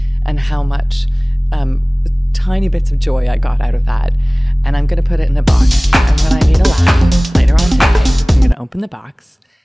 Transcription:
Already playing: analog synth bass F1
5.47 analog synth bass F1, kick, closed hi-hat, crash, shaker
5.61 closed hi-hat, high conga
5.71 closed hi-hat, open hi-hat, shaker
5.84 analog synth bass F1, closed hi-hat, shaker
5.94 kick, snare, clap, closed hi-hat, high conga, shaker
6.07 closed hi-hat, shaker
6.18 analog synth bass F1, closed hi-hat, open hi-hat, shaker
6.31 closed hi-hat, high conga, shaker
6.41 analog synth bass F1, kick, closed hi-hat, shaker
6.54 kick, closed hi-hat, shaker
6.64 cross-stick, open hi-hat, high conga, shaker
6.78 analog synth bass F2, closed hi-hat, shaker
6.88 kick, snare, clap, closed hi-hat, shaker
7.01 closed hi-hat, high conga, low conga
7.12 analog synth bass F1, closed hi-hat, open hi-hat, low conga, shaker
7.25 closed hi-hat, shaker
7.35 analog synth bass F1, kick, closed hi-hat, high conga, shaker
7.48 closed hi-hat
7.58 snare, closed hi-hat, open hi-hat, low conga, shaker
7.71 analog synth bass F1, closed hi-hat, high conga, shaker
7.81 kick, snare, clap, closed hi-hat, shaker
7.95 cross-stick, snare, closed hi-hat, shaker
8.05 analog synth bass F1, closed hi-hat, open hi-hat, high conga, shaker
8.18 closed hi-hat, shaker
8.29 analog synth bass F1, kick, closed hi-hat, shaker
8.42 closed hi-hat, high conga, shaker

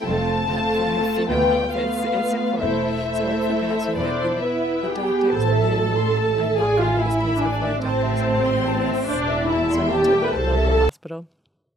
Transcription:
0.06 double bass section F1, cello section F2, viola section A3 C4, violin section F4 A4 A5
0.47 viola section A3 C4, violin section F4 A4
1.28 double bass section D2, cello section D2, viola section A3 B3, violin section F4 B4 G5
1.71 viola section A3 B3, violin section F4 B4 F5
2.60 double bass section E1, cello section E2, viola section A3 E4, violin section A4 C5 E5
3.07 viola section A3 E4, violin section A4 C5
3.97 double bass section E1, cello section E2, viola section B3 D4 E4, violin section C5 D5
4.40 viola section B3 E4, violin section B4 E5
4.86 viola section G4, violin section G#4 G5
5.32 double bass section A1, cello section A2, viola section A4, violin section C5 A5
5.53 violin section E5
5.74 violin section A5
5.97 violin section C6
6.17 violin section A5
6.39 violin section E5
6.57 double bass section A1, cello section A2, viola section G#4, violin section D5 G#5
6.79 viola section F4, violin section E5 F5
6.99 viola section E4, violin section G#5
7.03 violin section E5
7.20 violin section B5
7.40 viola section D4, violin section G#5
7.44 violin section D5
7.61 violin section E5
7.82 double bass section A1, cello section A2, viola section C4, violin section C5 A5
8.04 violin section E5
8.25 violin section A5
8.45 violin section C6
8.68 violin section A5
8.90 violin section E5
9.07 double bass section E1, cello section E2, viola section D4, violin section C5 D5
9.30 violin section E5
9.48 viola section E4, violin section E5 A5
9.71 violin section C6
9.89 viola section G4, violin section G5 A5
10.13 violin section E5
10.24 viola section B4
10.30 double bass section C2, cello section C2, viola section A4, violin section C5 A5
10.53 violin section E5
10.74 violin section A5

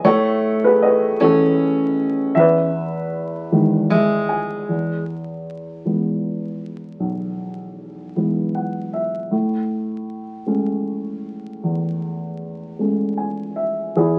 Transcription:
0.04 upright piano A2 A4 C#5, steel-string acoustic guitar A3
0.64 upright piano G#4 B4
0.82 upright piano B4 D#5
1.20 upright piano E3 A3 C#4 A4 C#5, steel-string acoustic guitar C#4
2.35 upright piano E2 E5
2.39 upright piano B4
3.52 upright piano D#3 E3 G#3
3.90 steel-string acoustic guitar G#3, upright piano E5
4.29 upright piano G#5
4.69 upright piano E2
5.85 upright piano E3 G#3 B3
7.00 upright piano B1
8.16 upright piano E3 G#3 B3
8.55 upright piano F#5
8.93 upright piano E5
9.31 upright piano A2
10.46 upright piano G#3 A3 C#4
11.63 upright piano E2
12.79 upright piano G#3 A3 C#4
13.17 upright piano G#5
13.56 upright piano E5
13.96 upright piano E2 E4 G#4

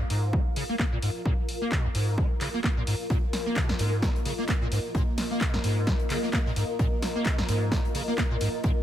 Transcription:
Already playing: ambient pad F4 A#4 F5
0.00 acid bass A#1
0.10 acid bass G#2, open hi-hat
0.33 acid bass A#3, kick
0.56 acid bass C#3, open hi-hat
0.69 acid bass A#3
0.79 acid bass A#3, kick, clap
0.92 acid bass A#2
1.02 acid bass G#2, open hi-hat
1.25 acid bass A#2, kick
1.49 open hi-hat
1.62 acid bass A#3
1.72 acid bass A#2, kick, clap
1.85 acid bass A#1
1.95 acid bass G#2, open hi-hat
2.18 acid bass A#3, kick
2.41 acid bass C#3, clap, open hi-hat
2.54 acid bass A#3
2.64 acid bass A#3, kick, clap
2.77 acid bass A#2
2.87 acid bass G#2, open hi-hat
3.08 acid bass A#2, analog synth pad A#3 A#4, ambient pad D#5, kick, closed hi-hat
3.33 snare, closed hi-hat, open hi-hat
3.46 acid bass A#3
3.56 acid bass A#2, kick, snare, clap, closed hi-hat
3.69 acid bass A#1, snare
3.79 acid bass G#2, closed hi-hat, open hi-hat
4.02 acid bass A#3, kick, snare, closed hi-hat
4.16 closed hi-hat
4.25 acid bass C#3, closed hi-hat, open hi-hat
4.38 acid bass A#3
4.48 acid bass A#3, kick, snare, clap, closed hi-hat
4.62 acid bass A#2
4.72 acid bass G#2, closed hi-hat, open hi-hat
4.95 acid bass A#2, kick, closed hi-hat
5.18 snare, closed hi-hat, open hi-hat
5.31 acid bass A#3
5.41 acid bass A#2, kick, snare, clap, closed hi-hat
5.54 acid bass A#1, snare
5.64 acid bass G#2, closed hi-hat, open hi-hat
5.87 acid bass A#3, kick, snare, closed hi-hat
6.00 closed hi-hat
6.10 acid bass C#3, clap, closed hi-hat, open hi-hat
6.23 acid bass A#3, snare
6.33 acid bass A#3, kick, snare, clap, closed hi-hat
6.46 acid bass A#2, snare
6.56 acid bass G#2, closed hi-hat, open hi-hat
6.79 acid bass A#2, kick, closed hi-hat
7.02 snare, closed hi-hat, open hi-hat
7.15 acid bass A#3
7.25 acid bass A#2, kick, snare, clap, closed hi-hat
7.38 acid bass A#1, snare
7.49 acid bass G#2, closed hi-hat, open hi-hat
7.72 acid bass A#3, kick, snare, closed hi-hat
7.85 closed hi-hat
7.95 acid bass C#3, closed hi-hat, open hi-hat
8.08 acid bass A#3
8.18 acid bass A#3, kick, snare, clap, closed hi-hat
8.31 acid bass A#2
8.41 acid bass G#2, closed hi-hat, open hi-hat
8.64 acid bass A#2, kick, closed hi-hat

